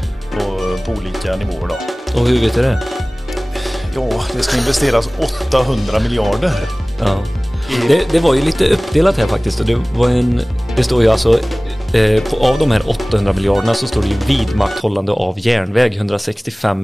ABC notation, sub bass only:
X:1
M:4/4
L:1/16
Q:"Swing 16ths" 1/4=162
K:Gm
V:1 name="Sub bass" clef=bass
D,,,12- D,,, z E,,,2- | E,,,2 z4 C,,8 z2 | D,,,3 ^F,,,12- F,,,- | ^F,,,3 F,,,6- F,,, D,, F,,,4- F,,, |
G,,,12- G,,, z A,,,2- | A,,,2 z4 F,,,8 z2 | G,,,3 B,,,12- B,,,- | B,,,3 B,,,8- B,,, G,,,4 |
D,,,12- D,,, z E,,,2- | E,,,2 z4 C,,8 z2 |]